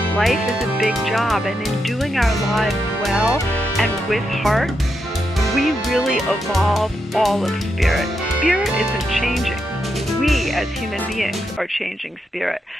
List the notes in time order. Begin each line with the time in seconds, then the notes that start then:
Already playing: F2 F3 A3 C4 E4 G4 A4 C5 G5
0.24 G2 C3 E3 F3 A3 E4 G4 C5 E5 A5, kick, hi-hat pedal, ride
0.48 ride
0.60 A2 C3 G3 C4 D#4 G4 A4 C5 G5, kick, ride
0.64 D#4
0.83 ride
0.95 A2 G3 C4 D#4, kick, hi-hat pedal, ride
1.17 D#3 F#3 C4 D4 F#4 G#4 D5, ride
1.30 G#2 F#3 C4, kick, ride
1.34 D4
1.65 G#2 C3 F#3 C4 D4 G#4, kick, hi-hat pedal, ride
1.87 ride
2.00 G2 G3 A#3 F4 A4, kick, ride
2.22 A#3 D4 F4 A4 A#4 F5, kick, crash
2.34 C2 G3 A#3 F4 A4, hi-hat pedal
2.56 G3 A#3 D4 F4 G4 A#4, ride
2.60 F4 A#4 D5 G5
2.70 A#1 G3 A#3 F4 A4, kick, ride
2.92 muted upright bass stroke
3.05 A1 D3 F3 G3 A3 A#3 F4 A4 A#4 D5 A5, kick, hi-hat pedal, ride
3.28 ride
3.37 E1 E3 G3 A#3 F#5, kick, ride
3.41 A#3 D4 E4 G4 A#4 D5 G5
3.75 G1 E3 A#3 D4 G4, kick, hi-hat pedal, ride
3.96 E3 G3 A#3 C#4 E4 G4 A#4 C#5, muted upright bass stroke, ride
4.08 A1 A2 G3, mid tom
4.12 A#3 C#4
4.21 mid tom
4.31 muted upright bass stroke, mid tom
4.43 C#2 A2 G3 A#3 C#4, hi-hat pedal, high tom
4.57 high tom
4.68 high tom
4.79 D2 D3 F3 C4 E4, kick, crash
5.01 A3 C4 F4 A4 E5 F5
5.14 F2 D3 F3 C4 E4, kick, hi-hat pedal, ride
5.36 A3 C4 F4 G4 C5 E5 G5, kick, crash
5.48 E2 D3 F3 C4
5.53 E4
5.70 C3 F3 A3 F4 C5 E5 A5
5.84 D2 D3 F3 C4 E4, kick, hi-hat pedal, ride
6.03 F3 A3 C4 C#4 D#4 G4 A4 E5 F5 C6, ride
6.18 D#2 C#3 D#3 G3 A#3 C#4 G4 C#5 F5 A#5, kick, ride
6.22 F4
6.41 A#3 C#4 F4 G4 A#4 C#5 G5, snare, ride
6.54 F2 D#3 G3 C#4 F4, kick, hi-hat pedal, ride
6.76 ride
6.89 A#2 D#3 G3 C#4 F4, kick
7.12 F3 C#4 D#4 G4, ride
7.24 G2 D#3 G3 C#4 F4, kick, hi-hat pedal, ride
7.47 F3 A3 E4 A4, ride
7.59 F2 F3 A3 E4 G4, kick, ride
7.82 A3 C4 F4 G4 A4 F5, kick, crash
7.93 E2 F3 A3 E4, hi-hat pedal
7.97 G4
8.17 A3 C4 D4 F#4 A4 C5 F#5, ride
8.30 D2 D3 A3 C4 F#4, kick, ride
8.65 C2 C3 D3 F#3 A3 C4 F#4 C5 D5 A5, kick, hi-hat pedal, ride
8.88 F3 A#3 D4 G4, ride
9.00 A#1 G2 F3 A#3 D4 F4 G4 A#4 D5 G5, kick, ride
9.22 A#3 D4 F4 G4 A#4 F5
9.35 D2 G2 F3 A#3 D4 F4 G4 A#4 D5 G5, kick, hi-hat pedal, ride
9.58 ride
9.69 C2 C3 G3 A#3 E4
9.83 snare
9.94 snare
10.05 G1 C3 G3 A#3 E4, snare, hi-hat pedal
10.28 F3 A3 E4 G4, kick, crash
10.40 C2 F3 A3 D4 E4 G4, kick
10.75 E2 F3 A3 C4 E4 G4, kick, hi-hat pedal, ride
10.97 F3 A3 C4 E4 F4 G4 A4 E5, ride
11.11 G2 F3 G3 A3 E4 G4, kick, ride
11.33 A3, snare, ride
11.46 F2 F3 A3 E4 G4, hi-hat pedal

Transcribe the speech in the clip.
Life is a big job, and in doing our lives well and with heart, we really evolve all of spirit. Spirit isn't changing we as human beings are changing spirit.